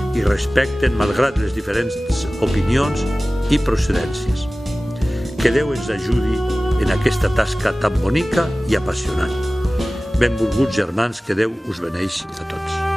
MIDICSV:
0, 0, Header, 1, 6, 480
1, 0, Start_track
1, 0, Key_signature, 4, "minor"
1, 0, Tempo, 731707
1, 178, Time_signature, 4, 2, 24, 8
1, 7088, End_track
2, 0, Start_track
2, 0, Title_t, "Alto saxophone"
2, 0, Program_c, 0, 65
2, 0, Note_on_c, 0, 66, 93
2, 194, Note_on_c, 0, 68, 96
2, 204, Note_off_c, 0, 66, 0
2, 910, Note_on_c, 0, 69, 77
2, 920, Note_off_c, 0, 68, 0
2, 1144, Note_off_c, 0, 69, 0
2, 1151, Note_on_c, 0, 71, 90
2, 1388, Note_on_c, 0, 69, 100
2, 1398, Note_off_c, 0, 71, 0
2, 2109, Note_on_c, 0, 70, 99
2, 2119, Note_off_c, 0, 69, 0
2, 2351, Note_on_c, 0, 69, 79
2, 2360, Note_off_c, 0, 70, 0
2, 2585, Note_off_c, 0, 69, 0
2, 2587, Note_on_c, 0, 66, 84
2, 2829, Note_on_c, 0, 62, 93
2, 2838, Note_off_c, 0, 66, 0
2, 3381, Note_off_c, 0, 62, 0
2, 3545, Note_on_c, 0, 64, 102
2, 3765, Note_off_c, 0, 64, 0
2, 3789, Note_on_c, 0, 66, 121
2, 4991, Note_on_c, 0, 68, 94
2, 5001, Note_off_c, 0, 66, 0
2, 5233, Note_on_c, 0, 71, 98
2, 5243, Note_off_c, 0, 68, 0
2, 5374, Note_off_c, 0, 71, 0
2, 5384, Note_on_c, 0, 69, 100
2, 5684, Note_off_c, 0, 69, 0
2, 5718, Note_on_c, 0, 66, 87
2, 5932, Note_off_c, 0, 66, 0
2, 5954, Note_on_c, 0, 66, 107
2, 6340, Note_on_c, 0, 71, 96
2, 6349, Note_off_c, 0, 66, 0
2, 6425, Note_off_c, 0, 71, 0
2, 6431, Note_on_c, 0, 73, 108
2, 7088, Note_off_c, 0, 73, 0
2, 7088, End_track
3, 0, Start_track
3, 0, Title_t, "Grand piano"
3, 0, Program_c, 1, 0
3, 1367, Note_on_c, 1, 52, 67
3, 1372, Note_on_c, 1, 59, 58
3, 1379, Note_on_c, 1, 61, 58
3, 1384, Note_on_c, 1, 63, 66
3, 1389, Note_on_c, 1, 80, 66
3, 1845, Note_on_c, 1, 54, 84
3, 1850, Note_on_c, 1, 58, 67
3, 1853, Note_off_c, 1, 52, 0
3, 1855, Note_off_c, 1, 59, 0
3, 1856, Note_on_c, 1, 62, 66
3, 1859, Note_off_c, 1, 61, 0
3, 1861, Note_off_c, 1, 63, 0
3, 1861, Note_on_c, 1, 64, 73
3, 1864, Note_off_c, 1, 80, 0
3, 1866, Note_on_c, 1, 66, 85
3, 2631, Note_off_c, 1, 54, 0
3, 2633, Note_off_c, 1, 58, 0
3, 2636, Note_off_c, 1, 62, 0
3, 2639, Note_off_c, 1, 64, 0
3, 2642, Note_off_c, 1, 66, 0
3, 3283, Note_on_c, 1, 54, 55
3, 3290, Note_on_c, 1, 58, 55
3, 3294, Note_on_c, 1, 62, 47
3, 3300, Note_on_c, 1, 64, 52
3, 3305, Note_on_c, 1, 72, 68
3, 3476, Note_off_c, 1, 54, 0
3, 3479, Note_off_c, 1, 58, 0
3, 3481, Note_off_c, 1, 62, 0
3, 3484, Note_off_c, 1, 64, 0
3, 3487, Note_off_c, 1, 72, 0
3, 4246, Note_on_c, 1, 57, 66
3, 4250, Note_on_c, 1, 59, 61
3, 4256, Note_on_c, 1, 61, 62
3, 4262, Note_on_c, 1, 64, 63
3, 4267, Note_on_c, 1, 66, 74
3, 4551, Note_off_c, 1, 57, 0
3, 4553, Note_off_c, 1, 59, 0
3, 4557, Note_off_c, 1, 61, 0
3, 4560, Note_off_c, 1, 64, 0
3, 4562, Note_off_c, 1, 66, 0
3, 7088, End_track
4, 0, Start_track
4, 0, Title_t, "Upright bass"
4, 0, Program_c, 2, 32
4, 0, Note_on_c, 2, 36, 97
4, 153, Note_off_c, 2, 36, 0
4, 177, Note_on_c, 2, 37, 104
4, 634, Note_off_c, 2, 37, 0
4, 657, Note_on_c, 2, 39, 76
4, 1113, Note_off_c, 2, 39, 0
4, 1135, Note_on_c, 2, 40, 79
4, 1505, Note_off_c, 2, 40, 0
4, 1615, Note_on_c, 2, 29, 77
4, 1844, Note_off_c, 2, 29, 0
4, 1853, Note_on_c, 2, 30, 89
4, 2550, Note_off_c, 2, 30, 0
4, 2576, Note_on_c, 2, 33, 72
4, 3033, Note_off_c, 2, 33, 0
4, 3055, Note_on_c, 2, 34, 100
4, 3426, Note_off_c, 2, 34, 0
4, 3534, Note_on_c, 2, 34, 91
4, 3992, Note_off_c, 2, 34, 0
4, 4016, Note_on_c, 2, 35, 103
4, 4473, Note_off_c, 2, 35, 0
4, 4496, Note_on_c, 2, 32, 90
4, 4953, Note_off_c, 2, 32, 0
4, 4975, Note_on_c, 2, 33, 92
4, 5346, Note_off_c, 2, 33, 0
4, 5457, Note_on_c, 2, 36, 84
4, 5914, Note_off_c, 2, 36, 0
4, 5936, Note_on_c, 2, 37, 106
4, 6393, Note_off_c, 2, 37, 0
4, 6415, Note_on_c, 2, 39, 86
4, 6873, Note_off_c, 2, 39, 0
4, 6896, Note_on_c, 2, 42, 89
4, 7088, Note_off_c, 2, 42, 0
4, 7088, End_track
5, 0, Start_track
5, 0, Title_t, "Muted upright bass strokes"
5, 1524, Note_on_c, 9, 29, 42
5, 1589, Note_off_c, 9, 29, 0
5, 3443, Note_on_c, 9, 29, 47
5, 3509, Note_off_c, 9, 29, 0
5, 5364, Note_on_c, 9, 29, 44
5, 5429, Note_off_c, 9, 29, 0
5, 7088, End_track
6, 0, Start_track
6, 0, Title_t, "Drums"
6, 79, Note_on_c, 9, 82, 49
6, 88, Note_on_c, 9, 42, 41
6, 145, Note_off_c, 9, 82, 0
6, 153, Note_off_c, 9, 42, 0
6, 175, Note_on_c, 9, 42, 93
6, 176, Note_on_c, 9, 82, 64
6, 178, Note_on_c, 9, 36, 117
6, 241, Note_off_c, 9, 42, 0
6, 241, Note_off_c, 9, 82, 0
6, 243, Note_off_c, 9, 36, 0
6, 316, Note_on_c, 9, 82, 50
6, 382, Note_off_c, 9, 82, 0
6, 408, Note_on_c, 9, 82, 53
6, 421, Note_on_c, 9, 42, 74
6, 473, Note_off_c, 9, 82, 0
6, 487, Note_off_c, 9, 42, 0
6, 565, Note_on_c, 9, 42, 50
6, 567, Note_on_c, 9, 36, 89
6, 567, Note_on_c, 9, 82, 41
6, 631, Note_off_c, 9, 42, 0
6, 633, Note_off_c, 9, 36, 0
6, 633, Note_off_c, 9, 82, 0
6, 658, Note_on_c, 9, 63, 42
6, 658, Note_on_c, 9, 82, 64
6, 660, Note_on_c, 9, 38, 113
6, 661, Note_on_c, 9, 42, 85
6, 724, Note_off_c, 9, 63, 0
6, 724, Note_off_c, 9, 82, 0
6, 725, Note_off_c, 9, 38, 0
6, 726, Note_off_c, 9, 42, 0
6, 806, Note_on_c, 9, 42, 33
6, 810, Note_on_c, 9, 82, 48
6, 871, Note_off_c, 9, 42, 0
6, 876, Note_off_c, 9, 82, 0
6, 892, Note_on_c, 9, 36, 84
6, 896, Note_on_c, 9, 42, 62
6, 899, Note_on_c, 9, 64, 62
6, 899, Note_on_c, 9, 82, 46
6, 958, Note_off_c, 9, 36, 0
6, 961, Note_off_c, 9, 42, 0
6, 965, Note_off_c, 9, 64, 0
6, 965, Note_off_c, 9, 82, 0
6, 1044, Note_on_c, 9, 42, 43
6, 1044, Note_on_c, 9, 82, 39
6, 1110, Note_off_c, 9, 42, 0
6, 1110, Note_off_c, 9, 82, 0
6, 1134, Note_on_c, 9, 82, 54
6, 1137, Note_on_c, 9, 42, 81
6, 1199, Note_off_c, 9, 82, 0
6, 1203, Note_off_c, 9, 42, 0
6, 1283, Note_on_c, 9, 63, 51
6, 1283, Note_on_c, 9, 82, 43
6, 1285, Note_on_c, 9, 42, 34
6, 1348, Note_off_c, 9, 63, 0
6, 1348, Note_off_c, 9, 82, 0
6, 1350, Note_off_c, 9, 42, 0
6, 1373, Note_on_c, 9, 42, 61
6, 1376, Note_on_c, 9, 36, 88
6, 1380, Note_on_c, 9, 82, 49
6, 1439, Note_off_c, 9, 42, 0
6, 1441, Note_off_c, 9, 36, 0
6, 1446, Note_off_c, 9, 82, 0
6, 1526, Note_on_c, 9, 63, 58
6, 1526, Note_on_c, 9, 82, 43
6, 1527, Note_on_c, 9, 42, 45
6, 1592, Note_off_c, 9, 42, 0
6, 1592, Note_off_c, 9, 63, 0
6, 1592, Note_off_c, 9, 82, 0
6, 1616, Note_on_c, 9, 38, 102
6, 1617, Note_on_c, 9, 42, 79
6, 1617, Note_on_c, 9, 82, 70
6, 1682, Note_off_c, 9, 38, 0
6, 1683, Note_off_c, 9, 42, 0
6, 1683, Note_off_c, 9, 82, 0
6, 1764, Note_on_c, 9, 82, 45
6, 1829, Note_off_c, 9, 82, 0
6, 1856, Note_on_c, 9, 42, 70
6, 1856, Note_on_c, 9, 64, 75
6, 1856, Note_on_c, 9, 82, 49
6, 1922, Note_off_c, 9, 42, 0
6, 1922, Note_off_c, 9, 64, 0
6, 1922, Note_off_c, 9, 82, 0
6, 2000, Note_on_c, 9, 82, 41
6, 2006, Note_on_c, 9, 42, 47
6, 2066, Note_off_c, 9, 82, 0
6, 2072, Note_off_c, 9, 42, 0
6, 2095, Note_on_c, 9, 42, 102
6, 2097, Note_on_c, 9, 82, 65
6, 2161, Note_off_c, 9, 42, 0
6, 2163, Note_off_c, 9, 82, 0
6, 2239, Note_on_c, 9, 82, 44
6, 2244, Note_on_c, 9, 42, 34
6, 2251, Note_on_c, 9, 38, 31
6, 2305, Note_off_c, 9, 82, 0
6, 2310, Note_off_c, 9, 42, 0
6, 2316, Note_off_c, 9, 38, 0
6, 2330, Note_on_c, 9, 82, 53
6, 2342, Note_on_c, 9, 42, 61
6, 2395, Note_off_c, 9, 82, 0
6, 2408, Note_off_c, 9, 42, 0
6, 2482, Note_on_c, 9, 42, 47
6, 2486, Note_on_c, 9, 36, 88
6, 2487, Note_on_c, 9, 82, 36
6, 2548, Note_off_c, 9, 42, 0
6, 2552, Note_off_c, 9, 36, 0
6, 2552, Note_off_c, 9, 82, 0
6, 2580, Note_on_c, 9, 38, 103
6, 2580, Note_on_c, 9, 63, 40
6, 2580, Note_on_c, 9, 82, 52
6, 2581, Note_on_c, 9, 42, 88
6, 2645, Note_off_c, 9, 38, 0
6, 2645, Note_off_c, 9, 63, 0
6, 2645, Note_off_c, 9, 82, 0
6, 2646, Note_off_c, 9, 42, 0
6, 2723, Note_on_c, 9, 42, 28
6, 2729, Note_on_c, 9, 82, 44
6, 2788, Note_off_c, 9, 42, 0
6, 2795, Note_off_c, 9, 82, 0
6, 2810, Note_on_c, 9, 36, 84
6, 2811, Note_on_c, 9, 42, 73
6, 2815, Note_on_c, 9, 64, 70
6, 2815, Note_on_c, 9, 82, 46
6, 2876, Note_off_c, 9, 36, 0
6, 2877, Note_off_c, 9, 42, 0
6, 2881, Note_off_c, 9, 64, 0
6, 2881, Note_off_c, 9, 82, 0
6, 2961, Note_on_c, 9, 42, 44
6, 2961, Note_on_c, 9, 82, 38
6, 3027, Note_off_c, 9, 42, 0
6, 3027, Note_off_c, 9, 82, 0
6, 3055, Note_on_c, 9, 42, 88
6, 3057, Note_on_c, 9, 82, 52
6, 3120, Note_off_c, 9, 42, 0
6, 3123, Note_off_c, 9, 82, 0
6, 3200, Note_on_c, 9, 63, 57
6, 3200, Note_on_c, 9, 82, 43
6, 3266, Note_off_c, 9, 63, 0
6, 3266, Note_off_c, 9, 82, 0
6, 3289, Note_on_c, 9, 42, 73
6, 3293, Note_on_c, 9, 36, 95
6, 3296, Note_on_c, 9, 82, 44
6, 3354, Note_off_c, 9, 42, 0
6, 3359, Note_off_c, 9, 36, 0
6, 3361, Note_off_c, 9, 82, 0
6, 3443, Note_on_c, 9, 42, 52
6, 3444, Note_on_c, 9, 63, 63
6, 3444, Note_on_c, 9, 82, 46
6, 3509, Note_off_c, 9, 42, 0
6, 3509, Note_off_c, 9, 63, 0
6, 3509, Note_off_c, 9, 82, 0
6, 3532, Note_on_c, 9, 38, 93
6, 3533, Note_on_c, 9, 42, 84
6, 3534, Note_on_c, 9, 82, 64
6, 3597, Note_off_c, 9, 38, 0
6, 3598, Note_off_c, 9, 42, 0
6, 3599, Note_off_c, 9, 82, 0
6, 3681, Note_on_c, 9, 82, 46
6, 3746, Note_off_c, 9, 82, 0
6, 3773, Note_on_c, 9, 42, 82
6, 3775, Note_on_c, 9, 64, 73
6, 3775, Note_on_c, 9, 82, 48
6, 3839, Note_off_c, 9, 42, 0
6, 3841, Note_off_c, 9, 64, 0
6, 3841, Note_off_c, 9, 82, 0
6, 3920, Note_on_c, 9, 82, 42
6, 3925, Note_on_c, 9, 42, 38
6, 3985, Note_off_c, 9, 82, 0
6, 3990, Note_off_c, 9, 42, 0
6, 4014, Note_on_c, 9, 42, 83
6, 4015, Note_on_c, 9, 82, 63
6, 4017, Note_on_c, 9, 36, 107
6, 4080, Note_off_c, 9, 42, 0
6, 4081, Note_off_c, 9, 82, 0
6, 4082, Note_off_c, 9, 36, 0
6, 4158, Note_on_c, 9, 82, 48
6, 4164, Note_on_c, 9, 42, 34
6, 4224, Note_off_c, 9, 82, 0
6, 4229, Note_off_c, 9, 42, 0
6, 4248, Note_on_c, 9, 82, 50
6, 4260, Note_on_c, 9, 42, 73
6, 4314, Note_off_c, 9, 82, 0
6, 4325, Note_off_c, 9, 42, 0
6, 4402, Note_on_c, 9, 42, 46
6, 4402, Note_on_c, 9, 82, 38
6, 4406, Note_on_c, 9, 36, 88
6, 4467, Note_off_c, 9, 82, 0
6, 4468, Note_off_c, 9, 42, 0
6, 4472, Note_off_c, 9, 36, 0
6, 4497, Note_on_c, 9, 63, 39
6, 4497, Note_on_c, 9, 82, 60
6, 4499, Note_on_c, 9, 38, 99
6, 4500, Note_on_c, 9, 42, 82
6, 4563, Note_off_c, 9, 63, 0
6, 4563, Note_off_c, 9, 82, 0
6, 4564, Note_off_c, 9, 38, 0
6, 4565, Note_off_c, 9, 42, 0
6, 4645, Note_on_c, 9, 82, 46
6, 4710, Note_off_c, 9, 82, 0
6, 4731, Note_on_c, 9, 64, 60
6, 4731, Note_on_c, 9, 82, 46
6, 4732, Note_on_c, 9, 36, 92
6, 4736, Note_on_c, 9, 42, 68
6, 4797, Note_off_c, 9, 64, 0
6, 4797, Note_off_c, 9, 82, 0
6, 4798, Note_off_c, 9, 36, 0
6, 4801, Note_off_c, 9, 42, 0
6, 4882, Note_on_c, 9, 82, 40
6, 4885, Note_on_c, 9, 42, 46
6, 4948, Note_off_c, 9, 82, 0
6, 4951, Note_off_c, 9, 42, 0
6, 4976, Note_on_c, 9, 82, 56
6, 4981, Note_on_c, 9, 42, 87
6, 5041, Note_off_c, 9, 82, 0
6, 5047, Note_off_c, 9, 42, 0
6, 5119, Note_on_c, 9, 63, 60
6, 5119, Note_on_c, 9, 82, 38
6, 5185, Note_off_c, 9, 63, 0
6, 5185, Note_off_c, 9, 82, 0
6, 5217, Note_on_c, 9, 36, 94
6, 5217, Note_on_c, 9, 42, 67
6, 5219, Note_on_c, 9, 82, 49
6, 5283, Note_off_c, 9, 36, 0
6, 5283, Note_off_c, 9, 42, 0
6, 5284, Note_off_c, 9, 82, 0
6, 5367, Note_on_c, 9, 63, 62
6, 5367, Note_on_c, 9, 82, 42
6, 5372, Note_on_c, 9, 42, 50
6, 5432, Note_off_c, 9, 63, 0
6, 5432, Note_off_c, 9, 82, 0
6, 5438, Note_off_c, 9, 42, 0
6, 5454, Note_on_c, 9, 82, 68
6, 5461, Note_on_c, 9, 38, 115
6, 5461, Note_on_c, 9, 42, 89
6, 5520, Note_off_c, 9, 82, 0
6, 5526, Note_off_c, 9, 38, 0
6, 5527, Note_off_c, 9, 42, 0
6, 5603, Note_on_c, 9, 82, 43
6, 5668, Note_off_c, 9, 82, 0
6, 5698, Note_on_c, 9, 64, 67
6, 5698, Note_on_c, 9, 82, 52
6, 5699, Note_on_c, 9, 42, 81
6, 5764, Note_off_c, 9, 42, 0
6, 5764, Note_off_c, 9, 64, 0
6, 5764, Note_off_c, 9, 82, 0
6, 5842, Note_on_c, 9, 82, 38
6, 5849, Note_on_c, 9, 42, 50
6, 5908, Note_off_c, 9, 82, 0
6, 5914, Note_off_c, 9, 42, 0
6, 5937, Note_on_c, 9, 82, 62
6, 5938, Note_on_c, 9, 42, 92
6, 6003, Note_off_c, 9, 82, 0
6, 6004, Note_off_c, 9, 42, 0
6, 6078, Note_on_c, 9, 82, 53
6, 6088, Note_on_c, 9, 42, 35
6, 6094, Note_on_c, 9, 38, 33
6, 6143, Note_off_c, 9, 82, 0
6, 6153, Note_off_c, 9, 42, 0
6, 6160, Note_off_c, 9, 38, 0
6, 6166, Note_on_c, 9, 82, 53
6, 6185, Note_on_c, 9, 42, 61
6, 6232, Note_off_c, 9, 82, 0
6, 6251, Note_off_c, 9, 42, 0
6, 6321, Note_on_c, 9, 82, 37
6, 6326, Note_on_c, 9, 42, 48
6, 6328, Note_on_c, 9, 36, 83
6, 6387, Note_off_c, 9, 82, 0
6, 6392, Note_off_c, 9, 42, 0
6, 6394, Note_off_c, 9, 36, 0
6, 6417, Note_on_c, 9, 63, 40
6, 6417, Note_on_c, 9, 64, 65
6, 6417, Note_on_c, 9, 82, 52
6, 6423, Note_on_c, 9, 38, 112
6, 6424, Note_on_c, 9, 42, 90
6, 6483, Note_off_c, 9, 63, 0
6, 6483, Note_off_c, 9, 64, 0
6, 6483, Note_off_c, 9, 82, 0
6, 6488, Note_off_c, 9, 38, 0
6, 6489, Note_off_c, 9, 42, 0
6, 6565, Note_on_c, 9, 82, 48
6, 6567, Note_on_c, 9, 42, 33
6, 6631, Note_off_c, 9, 82, 0
6, 6632, Note_off_c, 9, 42, 0
6, 6653, Note_on_c, 9, 36, 89
6, 6654, Note_on_c, 9, 64, 59
6, 6654, Note_on_c, 9, 82, 50
6, 6658, Note_on_c, 9, 42, 67
6, 6719, Note_off_c, 9, 36, 0
6, 6720, Note_off_c, 9, 64, 0
6, 6720, Note_off_c, 9, 82, 0
6, 6723, Note_off_c, 9, 42, 0
6, 6798, Note_on_c, 9, 82, 42
6, 6807, Note_on_c, 9, 42, 44
6, 6863, Note_off_c, 9, 82, 0
6, 6873, Note_off_c, 9, 42, 0
6, 6893, Note_on_c, 9, 82, 56
6, 6899, Note_on_c, 9, 42, 97
6, 6958, Note_off_c, 9, 82, 0
6, 6965, Note_off_c, 9, 42, 0
6, 7038, Note_on_c, 9, 63, 62
6, 7038, Note_on_c, 9, 82, 37
6, 7045, Note_on_c, 9, 42, 34
6, 7088, Note_off_c, 9, 42, 0
6, 7088, Note_off_c, 9, 63, 0
6, 7088, Note_off_c, 9, 82, 0
6, 7088, End_track
0, 0, End_of_file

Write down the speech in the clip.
i respecten malgrat les diferents opinions i procedències. Que Déu ens ajudi en aquesta tasca tan bonica i apassionant. Benvolguts germans, que Déu us beneixi a tots.